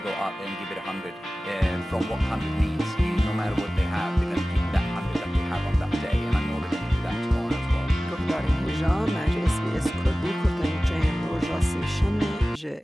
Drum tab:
CC |--------|--------|--------|--------|
HH |--------|oooooooo|oooooooo|oooooooo|
SD |--------|--o---o-|--o---o-|--o---o-|
BD |--------|o--o-o-o|o--o-o-o|o--o-o-o|

CC |--------|x-------|--------|--------|
HH |oooooooo|-ooooooo|oooooooo|oooooooo|
SD |--o---o-|--o---o-|--o---o-|--o---o-|
BD |o--o-o-o|o--o-o-o|o--o-o-o|o--o-o-o|